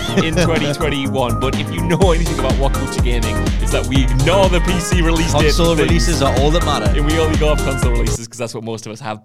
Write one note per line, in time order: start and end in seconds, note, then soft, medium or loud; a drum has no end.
0.00 0.13 F4 medium
0.00 0.13 F5 medium
0.07 0.19 A#2 medium
0.07 0.20 D3 medium
0.07 0.20 A#3 medium
0.07 0.26 C4 loud
0.07 0.21 C4 medium
0.07 0.26 D4 medium
0.07 1.04 D4 medium
0.07 0.27 G#4 loud
0.07 0.21 G#4 medium
0.07 1.04 C5 medium
0.07 1.04 G#5 medium
0.07 shaker soft
0.21 0.30 A#1 soft
0.21 high woodblock medium
0.32 0.43 A#1 medium
0.32 0.42 D3 medium
0.32 0.42 A#3 medium
0.32 0.42 C4 medium
0.32 0.42 G#4 medium
0.32 shaker medium
0.45 0.55 A#1 medium
0.45 0.78 D3 medium
0.45 0.78 A#3 medium
0.45 0.63 C4 medium
0.45 0.78 C4 medium
0.45 0.63 D4 medium
0.45 0.81 F4 medium
0.45 0.63 G#4 medium
0.45 0.78 G#4 medium
0.45 0.81 F5 medium
0.45 high woodblock medium
0.45 shaker soft
0.56 0.67 A#2 loud
0.56 snare loud
0.56 shaker soft
0.70 shaker soft
0.80 0.91 A#1 medium
0.80 0.88 D3 medium
0.80 0.88 A#3 medium
0.80 1.05 C4 medium
0.80 0.88 C4 medium
0.80 1.05 D4 medium
0.80 1.05 G#4 medium
0.80 0.89 G#4 loud
0.80 high woodblock medium
0.80 shaker medium
0.94 shaker soft
1.05 1.16 G#2 medium
1.05 2.01 C4 medium
1.05 2.01 A#4 medium
1.05 2.00 G5 medium
1.05 shaker soft
1.18 1.27 G#1 soft
1.18 shaker soft
1.29 1.40 G#1 medium
1.29 1.52 D#5 medium
1.29 shaker medium
1.41 1.51 G#1 medium
1.41 snare soft
1.41 shaker soft
1.53 1.74 G#2 medium
1.53 1.76 G5 medium
1.53 muted clean electric guitar stroke medium
1.53 snare loud
1.53 shaker soft
1.66 1.84 A#3 loud
1.66 1.84 C4 medium
1.66 1.84 G4 loud
1.66 shaker soft
1.77 1.88 G#1 medium
1.77 2.00 A#5 medium
1.77 shaker medium
1.91 shaker soft
2.01 2.12 F2 loud
2.01 2.09 F3 loud
2.01 2.20 G#3 loud
2.01 2.09 G#3 medium
2.01 3.93 G#3 medium
2.01 2.20 D#4 loud
2.01 2.09 D#4 medium
2.01 3.93 D#4 medium
2.01 2.20 F4 medium
2.01 2.20 G4 loud
2.01 2.10 G4 loud
2.01 3.93 G5 medium
2.01 kick loud
2.01 closed hi-hat medium
2.01 crash loud
2.01 shaker soft
2.14 closed hi-hat medium
2.26 2.37 F1 loud
2.26 2.33 F3 medium
2.26 2.34 G#3 medium
2.26 2.34 D#4 medium
2.26 2.34 G4 medium
2.26 open hi-hat loud
2.26 shaker medium
2.38 2.48 F1 loud
2.38 2.45 F3 medium
2.38 2.46 G#3 medium
2.38 2.50 G#3 medium
2.38 2.50 D#4 medium
2.38 2.46 D#4 medium
2.38 2.50 F4 medium
2.38 2.50 G4 loud
2.38 2.46 G4 loud
2.38 closed hi-hat soft
2.38 high woodblock medium
2.38 shaker soft
2.50 2.61 F2 loud
2.50 kick loud
2.50 snare loud
2.50 closed hi-hat medium
2.50 shaker soft
2.63 2.80 G#3 medium
2.63 2.81 D#4 medium
2.63 2.81 F4 medium
2.63 2.81 G4 loud
2.63 closed hi-hat soft
2.63 shaker soft
2.73 2.85 F1 medium
2.73 3.32 F3 medium
2.73 3.32 G#3 medium
2.73 2.94 A#3 medium
2.73 3.32 D#4 medium
2.73 3.33 G4 medium
2.73 2.94 A#4 medium
2.73 open hi-hat loud
2.73 high woodblock medium
2.73 shaker medium
2.87 closed hi-hat soft
2.87 shaker soft
2.98 3.09 F2 medium
2.98 3.47 G#3 medium
2.98 3.47 D#4 medium
2.98 3.47 F4 medium
2.98 3.47 A#4 loud
2.98 kick loud
2.98 closed hi-hat medium
2.98 shaker soft
3.11 3.20 F1 soft
3.11 closed hi-hat soft
3.11 shaker soft
3.23 3.33 F1 medium
3.23 3.42 D#4 medium
3.23 3.42 D#5 medium
3.23 open hi-hat loud
3.23 shaker medium
3.35 3.45 F1 loud
3.35 3.46 F3 medium
3.35 3.46 G#3 medium
3.35 3.47 D#4 medium
3.35 3.47 G4 medium
3.35 shaker soft
3.46 3.72 F2 medium
3.46 kick loud
3.46 snare loud
3.46 closed hi-hat medium
3.46 shaker soft
3.60 3.79 A#3 medium
3.60 3.79 A#4 loud
3.60 closed hi-hat soft
3.60 shaker soft
3.71 3.91 F1 medium
3.71 3.79 F3 medium
3.71 3.79 G#3 medium
3.71 3.79 D#4 medium
3.71 3.79 G4 loud
3.71 open hi-hat medium
3.71 shaker medium
3.84 closed hi-hat medium
3.84 shaker soft
3.95 4.06 A#2 medium
3.95 4.08 D3 medium
3.95 4.08 A#3 medium
3.95 4.14 C4 loud
3.95 4.08 C4 medium
3.95 4.14 D4 loud
3.95 4.91 D4 medium
3.95 4.08 G#4 medium
3.95 4.14 G#4 loud
3.95 4.14 A#4 loud
3.95 4.91 C5 medium
3.95 4.91 G#5 medium
3.95 kick loud
3.95 closed hi-hat medium
3.95 shaker soft
4.08 4.17 A#1 soft
4.08 closed hi-hat medium
4.08 shaker soft
4.19 4.30 A#1 loud
4.19 4.29 D3 medium
4.19 4.29 A#3 medium
4.19 4.29 C4 medium
4.19 4.29 G#4 medium
4.19 open hi-hat loud
4.19 shaker medium
4.32 4.42 A#1 loud
4.32 4.65 D3 medium
4.32 4.65 A#3 medium
4.32 4.65 C4 medium
4.32 4.43 C4 medium
4.32 4.43 D4 medium
4.32 4.44 G#4 medium
4.32 4.65 G#4 loud
4.32 4.44 A#4 loud
4.32 closed hi-hat soft
4.32 high woodblock medium
4.32 shaker soft
4.43 4.54 A#2 loud
4.43 kick loud
4.43 snare loud
4.43 closed hi-hat medium
4.43 shaker soft
4.56 4.74 C4 medium
4.56 4.74 D4 medium
4.56 4.74 G#4 medium
4.56 4.74 A#4 loud
4.56 closed hi-hat soft
4.56 shaker soft
4.67 4.78 A#1 medium
4.67 4.75 D3 loud
4.67 4.97 G#3 medium
4.67 4.76 A#3 medium
4.67 4.76 C4 medium
4.67 4.97 G#4 medium
4.67 4.76 G#4 loud
4.67 open hi-hat loud
4.67 high woodblock medium
4.67 shaker medium
4.81 closed hi-hat soft
4.81 shaker soft
4.91 5.03 G#2 medium
4.91 5.40 C4 medium
4.91 5.88 C4 medium
4.91 5.40 G4 medium
4.91 5.40 G#4 medium
4.91 5.88 A#4 medium
4.91 5.40 A#4 loud
4.91 7.79 G5 medium
4.91 kick loud
4.91 closed hi-hat medium
4.91 shaker soft
5.05 5.14 G#1 soft
5.05 closed hi-hat soft
5.05 shaker soft
5.16 5.27 G#1 medium
5.16 open hi-hat loud
5.16 shaker medium
5.28 5.38 G#1 loud
5.28 snare soft
5.28 shaker soft
5.40 5.85 D#5 medium
5.40 kick loud
5.40 snare loud
5.40 closed hi-hat medium
5.40 shaker soft
5.53 closed hi-hat soft
5.53 shaker soft
5.64 5.85 G#1 medium
5.64 open hi-hat loud
5.64 shaker medium
5.77 closed hi-hat medium
5.77 shaker soft
5.88 5.99 F2 loud
5.88 5.96 F3 loud
5.88 7.80 G#3 medium
5.88 5.97 G#3 medium
5.88 7.80 D#4 medium
5.88 5.97 D#4 medium
5.88 6.07 F4 loud
5.88 6.07 G4 loud
5.88 5.97 G4 loud
5.88 6.07 G#4 loud
5.88 6.07 D#5 loud
5.88 kick loud
5.88 closed hi-hat medium
5.88 shaker soft
6.01 closed hi-hat medium
6.13 6.24 F1 loud
6.13 6.21 F3 medium
6.13 6.21 G#3 medium
6.13 6.21 D#4 medium
6.13 6.21 G4 medium
6.13 open hi-hat loud
6.13 shaker medium
6.25 6.35 F1 loud
6.25 6.32 F3 medium
6.25 6.33 G#3 medium
6.25 6.33 D#4 medium
6.25 6.37 F4 medium
6.25 6.37 G4 medium
6.25 6.33 G4 loud
6.25 6.37 G#4 medium
6.25 6.37 D#5 loud
6.25 closed hi-hat soft
6.25 high woodblock medium
6.25 shaker soft
6.37 6.48 F2 loud
6.37 kick loud
6.37 snare loud
6.37 closed hi-hat medium
6.37 shaker soft
6.50 6.68 F4 medium
6.50 6.68 G4 medium
6.50 6.68 G#4 medium
6.50 6.68 D#5 loud
6.50 closed hi-hat soft
6.50 shaker soft
6.61 6.72 F1 medium
6.61 7.19 F3 medium
6.61 7.19 G#3 medium
6.61 6.81 A#3 medium
6.61 7.20 D#4 medium
6.61 6.81 A#4 loud
6.61 7.20 G5 medium
6.61 open hi-hat loud
6.61 high woodblock medium
6.61 shaker medium
6.74 closed hi-hat soft
6.74 shaker soft
6.85 6.96 F2 medium
6.85 7.34 F4 loud
6.85 7.34 G4 medium
6.85 7.34 G#4 medium
6.85 7.34 D#5 loud
6.85 kick loud
6.85 closed hi-hat medium
6.85 shaker soft
6.98 closed hi-hat soft
6.98 shaker soft
7.10 7.20 F1 medium
7.10 7.30 D#4 medium
7.10 7.30 D#5 medium
7.10 open hi-hat loud
7.10 shaker medium
7.22 7.32 F1 loud
7.22 7.33 F3 medium
7.22 7.34 G#3 medium
7.22 7.34 D#4 medium
7.22 7.34 G4 medium
7.22 shaker soft
7.34 7.60 F2 medium
7.34 kick loud
7.34 snare loud
7.34 closed hi-hat medium
7.34 shaker soft
7.47 7.88 F4 medium
7.47 7.88 F5 loud
7.47 closed hi-hat soft
7.47 shaker soft
7.58 7.79 F1 medium
7.58 7.66 F3 medium
7.58 7.66 G#3 medium
7.58 7.66 D#4 medium
7.58 7.66 G4 loud
7.58 open hi-hat loud
7.58 shaker medium
7.71 closed hi-hat medium
7.71 shaker soft
7.82 7.93 A#2 loud
7.82 7.95 D3 medium
7.82 7.95 A#3 medium
7.82 7.95 C4 medium
7.82 8.01 D4 loud
7.82 8.15 D4 medium
7.82 8.01 G#4 loud
7.82 7.95 G#4 medium
7.82 8.01 A#4 loud
7.82 8.01 C5 loud
7.82 8.15 C5 medium
7.82 8.15 G#5 medium
7.82 kick loud
7.82 closed hi-hat medium
7.82 shaker soft
7.95 8.04 A#1 soft
7.95 closed hi-hat medium
7.95 shaker soft
8.06 8.15 A#1 loud
8.06 8.15 D3 medium
8.06 8.15 A#3 medium
8.06 8.15 C4 medium
8.06 8.15 G#4 medium
8.06 open hi-hat loud
8.06 shaker medium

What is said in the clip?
in 2021. But if you know anything about what culture gaming, it's that we ignore the PC release dates. Console things. releases are all that matter. And we only go off console releases because that's what most of us have.